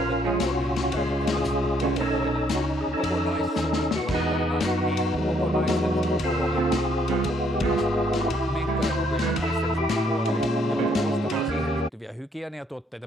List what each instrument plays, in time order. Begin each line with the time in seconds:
Already playing: tonewheel organ A#1 C#4 F4 A#4
0.24 hollow-body jazz guitar F3 G#3 C#4, tonewheel organ G#4
0.39 tonewheel organ C2 C#4 F#4, kick, snare, hi-hat pedal, ride
0.76 snare, ride
0.92 tonewheel organ C#2, kick, ride
0.96 tonewheel organ G#3 C#4 F4
1.27 snare, ride
1.32 tonewheel organ C#4 F4 G#4
1.44 tonewheel organ C2, hi-hat pedal
1.80 hollow-body jazz guitar D#3 A3 C#4, tonewheel organ F#4, ride
1.96 tonewheel organ B1, hollow-body jazz guitar D#3, kick, ride
2.00 hollow-body jazz guitar A3 C#4, tonewheel organ C#4 D#4 A4
2.49 tonewheel organ C#2, kick, snare, hi-hat pedal, ride
2.55 tonewheel organ F#4
2.81 tonewheel organ G#4
2.87 tonewheel organ C#2
2.93 tonewheel organ C#4 D#4 A4
3.03 tonewheel organ F2, kick, ride
3.39 tonewheel organ F2
3.56 tonewheel organ D#2, snare, hi-hat pedal
3.73 snare
3.91 tonewheel organ D#2, snare
3.96 tonewheel organ F#4
4.08 tonewheel organ E2, hollow-body jazz guitar E3 G#3 D#4 F#4, kick, crash
4.14 tonewheel organ B3 D#4 G#4
4.61 tonewheel organ F#2 D#4, kick, snare, hi-hat pedal, ride
4.65 tonewheel organ B3 F#4
4.97 ride
5.14 tonewheel organ D#2 F#3 G#3 D#4, kick
5.42 tonewheel organ F4
5.53 tonewheel organ B3 D#4 F#4
5.67 tonewheel organ E2, kick, snare, hi-hat pedal, ride
6.03 ride
6.07 tonewheel organ F#4
6.19 tonewheel organ D2, kick, ride
6.24 tonewheel organ C4 F4 A4
6.57 hollow-body jazz guitar D3 A3 C4 F4
6.72 tonewheel organ C2, kick, snare, hi-hat pedal, ride
6.76 tonewheel organ C4 F4 G#4
7.08 hollow-body jazz guitar G3 B3 F4, ride
7.24 tonewheel organ C#2, kick, ride
7.29 tonewheel organ G#3 B3 F4
7.54 tonewheel organ G4
7.60 hollow-body jazz guitar G3 B3 F4, kick, ride
7.65 tonewheel organ B3 F4 G#4
7.77 tonewheel organ G#1, hi-hat pedal
8.13 snare, ride
8.19 tonewheel organ E4 G4
8.30 tonewheel organ C2, kick, ride
8.67 hollow-body jazz guitar G3 A3 E4
8.82 tonewheel organ D2, kick, snare, hi-hat pedal, ride
8.88 tonewheel organ C5
9.19 hollow-body jazz guitar G3 A3 E4, tonewheel organ B4, snare, ride
9.36 tonewheel organ E2, kick, ride
9.42 tonewheel organ E4 A4
9.75 tonewheel organ E4 G4
9.89 tonewheel organ A2, kick, snare, hi-hat pedal, ride
10.26 tonewheel organ G#3 C#4, ride
10.30 tonewheel organ F4
10.43 tonewheel organ A#2, kick, ride
10.78 tonewheel organ A#2, hollow-body jazz guitar A#3 C#4 G#4 C5
10.95 tonewheel organ G#2, kick, snare, hi-hat pedal, ride
11.24 tonewheel organ F#4
11.30 tonewheel organ G#2, hollow-body jazz guitar D#3 C#4 G4 C5, ride
11.36 tonewheel organ G#4
11.48 tonewheel organ D#2 A#3 C#4 G4, kick